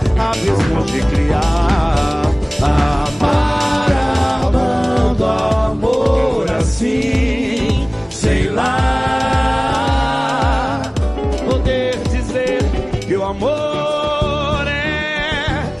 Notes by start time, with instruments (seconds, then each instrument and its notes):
0.06 analog synth bass A1, kick, closed hi-hat
0.20 snare
0.33 open hi-hat
0.47 analog synth bass G2, closed hi-hat
0.60 kick, snare, closed hi-hat
0.75 analog synth bass A2
0.88 open hi-hat
1.02 analog synth bass A1, closed hi-hat
1.15 analog synth bass E2, kick, closed hi-hat
1.29 analog synth bass E2
1.42 analog synth bass A1, open hi-hat
1.56 closed hi-hat
1.69 kick, snare, closed hi-hat
1.84 analog synth bass G1
1.97 analog synth bass E1, open hi-hat
2.11 closed hi-hat
2.24 analog synth bass E2, kick, closed hi-hat
2.51 open hi-hat
2.66 analog synth bass C#2, closed hi-hat
2.78 kick, snare, closed hi-hat
2.93 analog synth bass E1, closed hi-hat
3.06 open hi-hat
3.20 analog synth bass E2, closed hi-hat
3.33 kick, closed hi-hat
3.60 open hi-hat
3.75 closed hi-hat
3.87 kick, snare, closed hi-hat
4.02 closed hi-hat
4.15 analog synth bass E2, open hi-hat
4.30 closed hi-hat
4.42 kick, closed hi-hat
4.84 closed hi-hat
4.97 kick, closed hi-hat
5.39 closed hi-hat
5.51 kick, closed hi-hat
5.93 closed hi-hat
6.06 kick, closed hi-hat
6.48 closed hi-hat
6.60 kick, closed hi-hat
7.02 closed hi-hat
7.15 kick, closed hi-hat
7.57 closed hi-hat
7.69 kick, closed hi-hat
8.11 closed hi-hat
8.24 kick, closed hi-hat
8.66 closed hi-hat
8.78 kick, closed hi-hat
9.20 closed hi-hat
9.33 kick, closed hi-hat
9.75 closed hi-hat
9.87 kick, closed hi-hat
10.29 closed hi-hat
10.42 kick, closed hi-hat
10.84 closed hi-hat
10.96 kick, closed hi-hat
11.24 kick
11.38 closed hi-hat
11.51 kick, closed hi-hat
11.93 closed hi-hat
12.05 kick, closed hi-hat
12.47 closed hi-hat
12.60 kick, closed hi-hat
13.02 closed hi-hat